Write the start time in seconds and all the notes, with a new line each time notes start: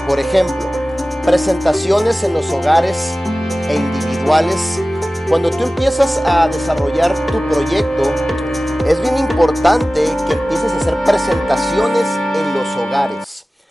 Already playing: C2 C3 D#3 C4 D4 D#4 G4 C5 D5
0.10 shaker
0.23 C4, shaker
0.48 D4, shaker
0.61 shaker
0.73 C4, shaker
0.98 D4, shaker
1.11 shaker
1.23 D#4, shaker
1.49 shaker
1.61 shaker
1.73 F2 F3 G4 A4, shaker
1.99 A4, shaker
2.12 shaker
2.24 G4, shaker
2.49 F4, shaker
2.62 shaker
2.74 C4, shaker
3.00 shaker
3.12 shaker
3.25 A3, shaker
3.50 C4, shaker
3.63 shaker
3.76 A3, shaker
4.01 C4, shaker
4.13 shaker
4.26 F4, shaker
4.51 shaker
4.64 shaker
4.77 G4, shaker
5.02 A4, shaker
5.15 shaker
5.27 G4, shaker
5.52 F4, shaker
5.65 shaker
5.77 C2 C3 D#3 C4 D5, kick, shaker
6.03 D4, shaker
6.15 shaker
6.27 D#4, kick, cross-stick, shaker
6.52 shaker
6.65 shaker
6.77 C4, kick, shaker
7.03 D4, shaker
7.16 shaker
7.28 D#4, kick, cross-stick, shaker
7.54 shaker
7.66 shaker
7.79 C4, kick, shaker
8.04 D4, shaker
8.17 shaker
8.29 D#4, kick, cross-stick, shaker
8.54 shaker
8.67 shaker
8.80 C4, kick, shaker
9.05 D4, shaker
9.18 shaker
9.29 D#4, kick, cross-stick, shaker
9.56 shaker
9.69 shaker
9.80 G1 G3 C4 D4 A4 A#4, kick, shaker
10.06 D4, shaker
10.18 shaker
10.30 C4, kick, cross-stick, shaker
10.55 D4, shaker
10.68 shaker
10.81 C4, kick, shaker
11.06 D4, shaker
11.18 shaker
11.31 C4, kick, cross-stick, shaker
11.57 D4, shaker
11.69 shaker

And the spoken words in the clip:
Por ejemplo, presentaciones en los hogares e individuales cuando tú empiezas a desarrollar tu proyecto, es bien importante que empieces a hacer presentaciones en los hogares.